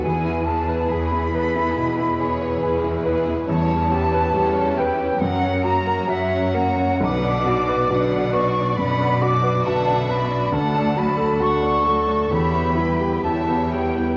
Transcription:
<<
  \new Staff \with { instrumentName = "Flute section" } { \time 4/4 \key e \major \tempo 4 = 69 gis''8 a''8 b''2~ b''8 r8 | \key b \minor a''4. g''8 fis''8 ais''8 e''8 fis''8 | d'''4. cis'''8 b''8 d'''8 a''8 b''8 | a''8 b''8 cis'''4 b''4 a''8 g''8 | }
  \new Staff \with { instrumentName = "Violin section" } { \time 4/4 \key e \major b'4 gis'8 a'8 b'8 cis''8 b'4 | \key b \minor cis''4 a'8 b'8 ais'4 cis''4 | b'8 d''2~ d''8 e''4 | d''4 a'4 cis''8 b'8 cis''4 | }
  \new Staff \with { instrumentName = "Violin section" } { \time 4/4 \key e \major <gis' b'>8 <gis' b'>4 <gis' b'>4 <gis' b'>4 <gis' b'>8 | \key b \minor <e' cis''>8 <g' b'>8 <e' cis''>8 <g' b'>8 <ais' fis''>8 <fis' ais''>8 <ais' fis''>8 <fis' ais''>8 | <b' fis''>8 <fis' d''>8 <b' fis''>8 <fis' d''>8 <b' fis''>8 <fis' d''>8 <b' fis''>8 <fis' d''>8 | <a' fis''>8 <fis' a''>8 <a' fis''>8 <fis' a''>8 <g' e''>8 <b' g''>8 <g' e''>8 <b' g''>8 | }
  \new Staff \with { instrumentName = "Grand piano" } { \time 4/4 \key e \major e,16 e'16 gis'16 b'16 gis'16 e'16 b'16 e'16 b,16 e'16 gis'16 b'16 gis'16 e'16 b'16 e'16 | \key b \minor e,16 cis'16 g'16 b'16 g'16 cis'16 b'16 cis'16 fis,16 cis'16 fis'16 ais'16 fis'16 cis'16 ais'16 cis'16 | b,,16 d'16 fis'16 b'16 fis'16 d'16 b'16 d'16 fis,16 d'16 fis'16 b'16 fis'16 d'16 b'16 d'16 | d,16 d'16 fis'16 a'16 fis'16 d'16 a'16 d'16 e,16 b16 e'16 g'16 e'16 b16 g'16 b16 | }
  \new Staff \with { instrumentName = "Viola section" } { \time 4/4 \key e \major <b e'>8 <b e'>4 <b e'>4 <b e'>4 <b e'>8 | \key b \minor <g cis'>8 <b e'>8 <g cis'>8 <b e'>8 <fis cis'>8 ais8 <fis cis'>8 ais8 | <d d'>8 <fis b>8 <d d'>8 <fis b>8 <d d'>8 <fis b>8 <d d'>8 <fis b>8 | <a d'>8 <fis a>8 <a d'>8 <fis a>8 <e g'>8 <g e'>8 <e g'>8 <g e'>8 | }
  \new Staff \with { instrumentName = "Cello section" } { \clef bass \time 4/4 \key e \major e,4 e,4 e,4 e,4 | \key b \minor e,4 e,4 fis,4 fis,4 | b,4 b,4 b,4 b,4 | d,4 d,4 e,4 e,4 | }
>>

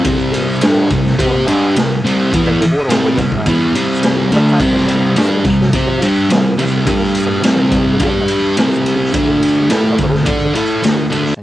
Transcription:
<<
  \new Staff \with { instrumentName = "Distorted electric guitar" } { \time 4/4 \key c \lydian \tempo 4 = 106 <c g c'>4 <g d' g'>8 <c g>8 <c' g' c''>8 <g d' g'>8 <c g>8 <c g c'>8 | <e b e'>8 r8 <c g c'>8 <c g>8 <e b e'>8 <c g c'>4 <d a d'>8 | <c g c'>4 <g d' g'>8 <c g>8 <c' g' c''>8 <g d' g'>8 <c g>8 <c g c'>8 | <g d' g'>4 <c g c'>4 <g d' g'>4 <c g c'>4 |
<d a d'>4 <a e' a'>8 <d a>8 <d' a' d''>8 <a e' a'>8 <d a>8 <d a d'>8 | }
  \new DrumStaff \with { instrumentName = "Drums" } \drummode { \time 4/4 <bd cymr>8 cymr8 <cymr sn>8 <bd cymr>16 sn16 <bd cymr>8 cymr8 <cymr sn>8 cymr8 | <bd cymr>8 cymr8 <cymr sn>8 <bd cymr>16 bd16 <bd cymr>8 cymr8 <cymr sn>8 cymr8 | <cymc bd>16 sn16 cymr8 <cymr sn>8 <bd cymr>16 sn16 <bd cymr>8 cymr8 <cymr sn>8 cymr8 | <bd cymr>16 sn16 cymr8 <cymr sn>8 <bd cymr>8 <bd cymr>8 cymr8 <cymr sn>8 cymr8 |
<bd cymr>8 cymr8 <cymr sn>8 <bd cymr>16 sn16 <bd cymr>8 cymr8 <cymr sn>8 cymr8 | }
>>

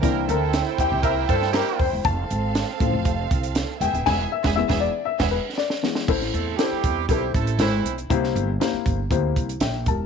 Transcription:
<<
  \new Staff \with { instrumentName = "Upright piano" } { \time 4/4 \key c \major \tempo 4 = 119 r8 bes'4 g''8 e''8 c''8 bes'8 c''8 | a''2~ a''8 r4 g''8 | gis''8 e''8 e''8 d''8 e''8 b'8 d''4 | <e' a' c''>8. r16 <e' a' c''>8. r16 <e' a' b' c''>8. r16 <e' a' c''>8. r16 |
<bes c' e' g' c''>8. r16 <bes c' e' g' c''>8. r16 <bes c' e' g' c''>8. r16 <e'' g''>8 <g' bes' a''>8 | }
  \new Staff \with { instrumentName = "Upright piano" } { \clef bass \time 4/4 \key c \major <e bes d'>8 r2. r8 | r4. <f a c'>8 r2 | r4 <e gis b>8 r2 <e gis b>8 | a,4. r2 r8 |
c4. r2 r8 | }
  \new Staff \with { instrumentName = "Violin section" } { \time 4/4 \key c \major <e' c'' g''>1 | <c' a' f''>2.~ <c' a' f''>8 <b gis' e''>8 | <b gis' e''>8 r16 <b gis' e''>8 <b gis' e''>8 r8 <b gis' e''>8 r4 r16 | r1 |
r1 | }
  \new Staff \with { instrumentName = "Horn section" } { \time 4/4 \key c \major <bes e' g' bes'>8 <a c' e' a'>4 <g c' e' g'>8 <bes e' g' bes'>8 <a d' f' a'>8 <g c' e' g'>8. r16 | r1 | r1 | r8 <a c' e' a'>8 <g c' e' g'>4 <g c' e' g'>8 <a c' e' a'>8 <e a c' e'>8. r16 |
r1 | }
  \new Staff \with { instrumentName = "Upright bass" } { \clef bass \time 4/4 \key c \major c,8 d,8. r16 e,16 c,8. g,8. r16 f,16 e,,16 | f,,8 gis,,8. r16 a,,16 f,,8. c,8. r16 e,,16 dis,,16 | e,,8 r16 e,,8 e,,8 r8 e,,8 r4 r16 | a,,8 e,8 r8 e,8 b,,8 a,,8 gis,,8 b,,8 |
c,8 g,,8 r8 g,,8 d,8 c,8 bes,,8 e,,8 | }
  \new DrumStaff \with { instrumentName = "Drums" } \drummode { \time 4/4 <hh bd>8 hh8 <hh sn>8 <hh bd>8 <hh bd>8 <hh bd>16 sn16 <hh sn>8 <hho bd>8 | <hh bd>8 hh8 <hh sn>16 sn16 <hh bd>8 <hh bd>8 <hh bd>16 hh16 <hh sn>8 hh16 hh16 | <cymc bd sn>8. <bd sn>16 r16 <bd sn>8. r16 <cymc bd sn>8. sn16 sn16 sn16 sn16 | <cymc bd>16 sn16 hh8 <hh sn>8 <hh bd>8 <hh bd>8 <hh bd>16 hh16 <hh sn>8 hh16 hh16 |
<hh bd>16 sn16 hh8 <hh sn>8 <hh bd>8 <hh bd>8 <hh bd>16 hh16 <hh sn>8 <hh bd>8 | }
>>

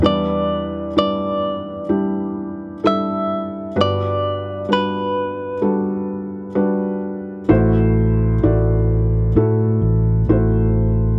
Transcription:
<<
  \new Staff \with { instrumentName = "Clean electric guitar" } { \time 4/4 \key e \minor \tempo 4 = 64 d''4 d''2 e''4 | d''4 b'2~ b'8 r8 | r1 | }
  \new Staff \with { instrumentName = "Felt piano" } { \time 4/4 \key e \minor <g d' e' b'>4 <g d' e' b'>4 <g d' e' g'>4 <g d' e' a'>4 | <g d' fis' b'>4 <g d' fis' b'>4 <g d' fis' a'>4 <g d' fis' b'>4 | <a e' fis' c''>4 <a e' fis' d''>4 <a e' fis' a'>4 <a e' fis' c''>4 | }
  \new Staff \with { instrumentName = "Felt piano" } { \clef bass \time 4/4 \key e \minor <e, e>1 | <g,, g,>1 | <a,, a,>1 | }
  \new Staff \with { instrumentName = "Fingered electric bass" } { \clef bass \time 4/4 \key e \minor r1 | r1 | a,,4 a,,4 a,8 a,,8 a,,4 | }
>>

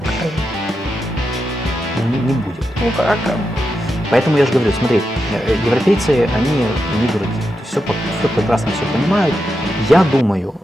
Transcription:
<<
  \new Staff \with { instrumentName = "Tonewheel organ" } { \time 4/4 \key a \mixolydian \tempo 4 = 94 <e' a' cis'' a''>1 | <a' cis'' e'' a''>2~ <a' cis'' e'' a''>16 <g' d'' g''>4 <e' a' cis'' a''>8.~ | <e' a' cis'' a''>2.~ <e' a' cis'' a''>16 <e' a' cis'' a''>8.~ | <e' a' cis'' a''>2.~ <e' a' cis'' a''>16 <e' a' cis'' a''>8. | }
  \new Staff \with { instrumentName = "Distorted electric guitar" } { \clef bass \time 4/4 \key a \mixolydian <a, e>16 r16 <a e'>16 <g d' g'>8 <a, e>16 <a, e>16 <b, fis b>8. <e b e'>8 r16 <a, e>8 r16 | r16 <a, e a>8. <a, e>8 <b, fis>16 <a, e>16 <a, e>16 <g d' g'>4 <a e' a'>8. | <a, e>16 r16 <a e'>16 <g d' g'>8 <a, e>16 <a, e>16 <b, fis b>8. <e b e'>8 r16 <a, e>8 r16 | r16 <a, e a>8. <a, e>8 <d a d'>8. <g d'>16 <e b e'>8 <a, e a>8 <fis cis'>16 <g d'>16 | }
  \new Staff \with { instrumentName = "Distorted electric guitar" } { \clef bass \time 4/4 \key a \mixolydian <a, e>16 r16 <a e'>16 <g d' g'>8 <a, e>16 <a, e>16 <b, fis b>8. <e b e'>8 r16 <a, e>8 r16 | r16 <a, e a>8. <a, e>8 <b, fis>16 <a, e>16 <a, e>16 <g d' g'>4 <a e' a'>8. | <a, e>16 r16 <a e'>16 <g d' g'>8 <a, e>16 <a, e>16 <b, fis b>8. <e b e'>8 r16 <a, e>8 r16 | r16 <a, e a>8. <a, e>8 <d a d'>8. <g d'>16 <e b e'>8 <a, e a>8 <fis cis'>16 <g d'>16 | }
  \new Staff \with { instrumentName = "Overdriven electric guitar" } { \clef bass \time 4/4 \key a \mixolydian <a, e>16 r16 <a e'>16 <g d' g'>8 <a, e>16 <a, e>16 <b, fis b>8. <e b e'>8 r16 <a, e>8 r16 | r16 <a, e a>8. <a, e>8 <b, fis>16 <a, e>16 <a, e>16 <g d' g'>4 <a e' a'>8. | <a, e>16 r16 <a e'>16 <g d' g'>8 <a, e>16 <a, e>16 <b, fis b>8. <e b e'>8 r16 <a, e>8 r16 | r16 <a, e a>8. <a, e>8 <d a d'>8. <g d'>16 <e b e'>8 <a, e a>8 <fis cis'>16 <g d'>16 | }
  \new Staff \with { instrumentName = "Fingered electric bass" } { \clef bass \time 4/4 \key a \mixolydian a,,16 r16 a,16 g,8 a,,16 a,,16 b,,8. e,8 r16 a,,8 r16 | r16 a,,8. a,,8 b,,16 a,,16 a,,16 g,4 a,8. | a,,16 r16 a,16 g,8 a,,16 a,,16 b,,8. e,8 r16 a,,8 r16 | r16 a,,8. a,,8 d,8. g,16 e,8 a,,8 fis,16 g,16 | }
  \new DrumStaff \with { instrumentName = "Drums" } \drummode { \time 4/4 <cymc bd>16 hh16 <hh bd>16 hh16 <hh sn>16 bd16 hh16 bd16 hh16 hh16 <hh bd sn>16 <hh sn>16 <hh sn>8 hh8 | <hh bd>16 <hh bd>16 hh8 <hh sn>8 <hh bd>8 <hh bd>8 hh16 hh16 <hh sn>16 bd16 hh16 hh16 | <cymc bd>16 hh16 <hh bd>16 hh16 <hh sn>16 bd16 hh16 bd16 hh16 hh16 <hh bd sn>16 <hh sn>16 <hh sn>8 hh8 | sn8 sn16 sn16 sn8 sn16 sn16 sn8 sn16 sn16 sn8 sn16 sn16 | }
>>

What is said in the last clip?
Крым? Не, не будет. Ну как? Поэтому я же говорю, смотри, э, европейцы, они не дураки, то все, все прекрасно все понимают. Я думаю,